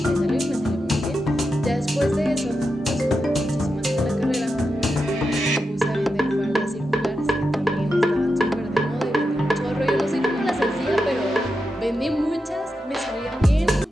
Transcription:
Already playing: analog synth pad G2 A3 E4 F4 C5 E5
0.05 marimba F4, low conga, shaker
0.15 kalimba G3, marimba F4, shaker
0.29 kalimba C4, high conga
0.40 open hi-hat, shaker
0.53 kalimba A3, shaker
0.65 kalimba A3, low conga, shaker
0.90 kalimba D3, open hi-hat, high conga, low conga, shaker
1.03 high conga, shaker
1.14 kalimba G4, shaker
1.27 kalimba D4, high conga
1.39 open hi-hat, high conga, shaker
1.52 kalimba D3, shaker
1.63 kalimba G3, analog synth pad A#3 D4 G4 A4 D5, high conga, low conga, shaker
1.88 kalimba D3, open hi-hat, shaker
2.01 marimba G4, low conga, shaker
2.12 kalimba G3, shaker
2.26 kalimba C4
2.37 open hi-hat, shaker
2.50 kalimba A#3, shaker
2.61 kalimba A#3, high conga, shaker
2.86 kalimba D3, open hi-hat, high conga, low conga, shaker
3.00 marimba C5, shaker
3.11 kalimba G4, high conga, low conga, shaker
3.24 kalimba D4, marimba D5
3.36 open hi-hat, high conga, shaker
3.49 kalimba D3, shaker
3.60 kalimba G3, analog synth pad E5, high conga, low conga, shaker
3.84 kalimba D3, marimba C5, open hi-hat, shaker
3.98 low conga, shaker
4.09 kalimba G3, shaker
4.23 kalimba C4, high conga
4.34 open hi-hat, shaker
4.47 kalimba A#3, shaker
4.59 kalimba A#3, reverse cymbal, low conga, shaker
4.83 kalimba D3, open hi-hat, high conga, low conga, shaker
4.96 high conga, shaker
5.08 kalimba G4, shaker
5.21 kalimba D4, high conga
5.32 open hi-hat, high conga, shaker
5.45 kalimba D3, shaker
5.57 kalimba G3, analog synth pad A3 D4 F4 C5 D5, kick, riser
5.81 sub bass G1, kalimba D3, cross-stick
5.95 marimba G4
6.06 kalimba G3, kick
6.19 sub bass G1, kalimba C4, cross-stick
6.31 marimba G4
6.44 kalimba A3, marimba G4
6.55 sub bass D2, kalimba A3, kick, cross-stick
6.80 kalimba D3
6.93 cross-stick
7.05 sub bass G1, kalimba G4, kick
7.18 kalimba D4
7.29 cross-stick
7.42 sub bass G1, kalimba D3
7.54 kalimba G3, kick
7.67 cross-stick
7.78 sub bass G1, kalimba D3
7.91 marimba F4
8.03 kalimba G3, kick, cross-stick
8.16 sub bass G1, kalimba C4
8.41 kalimba A3, cross-stick
8.52 sub bass D2, kalimba A3, kick
8.77 kalimba D3, cross-stick
9.01 sub bass G1, kalimba G4, kick
9.15 kalimba D4, cross-stick
9.39 sub bass G1, kalimba D3
9.50 kalimba G3, analog synth pad G3 C4 E4 E5, kick, cross-stick
9.75 kalimba D3
9.88 marimba G4, cross-stick
10.00 kalimba G3, kick
10.13 kalimba C4
10.24 cross-stick
10.38 kalimba A#3
10.49 sub bass D2, kalimba G3, kick
10.62 cross-stick
10.74 kalimba D3
10.87 marimba G4
10.98 kalimba G3, kick, cross-stick
11.11 kalimba C4
11.36 kalimba A#3, cross-stick
12.46 swell
12.95 snare
13.08 high tom
13.32 mid tom
13.44 kalimba G3, analog synth pad A3 D4 F4 C5 D5, kick, shaker
13.58 shaker
13.68 sub bass G1, kalimba D3, cross-stick, open hi-hat, shaker

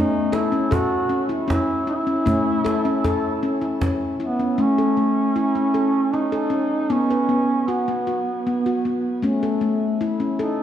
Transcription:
Already playing: handpan A3 C#4, duduk D#4
0.32 duduk E4, handpan A4, cajon slap
0.52 handpan C#4, cajon slap
0.71 duduk F#4, handpan A4, cajon bass
1.09 handpan C#4, cajon slap
1.29 handpan E4
1.48 handpan C#4, duduk E4, cajon bass, cajon slap
1.87 handpan E4, duduk E4
2.07 handpan C#4, cajon slap
2.26 handpan A3 C#4, cajon bass
2.65 handpan A4, cajon slap
2.85 handpan C#4
3.04 handpan A4, cajon bass, cajon slap
3.43 handpan C#4
3.62 handpan E4
3.81 handpan C#4, cajon bass, cajon slap
4.20 duduk B3, handpan E4, cajon slap
4.39 handpan C#4, cajon slap
4.58 handpan A3 C#4, duduk C#4
4.78 handpan A4
4.97 handpan A3
5.36 handpan E4
5.55 handpan C#4
5.74 handpan A4
6.13 handpan C#4, duduk D#4
6.32 handpan A4
6.50 handpan C#4
6.90 handpan B3 D#4, duduk C#4
7.11 handpan B4
7.29 handpan B3
7.68 duduk B3, handpan F#4
7.88 handpan B3
8.07 handpan F#4
8.47 handpan B3
8.66 handpan F#4
8.85 handpan B3
9.22 handpan A3 C#4
9.43 handpan A4
9.61 handpan A3
10.01 handpan E4
10.20 handpan C#4
10.39 duduk D#4, handpan A4

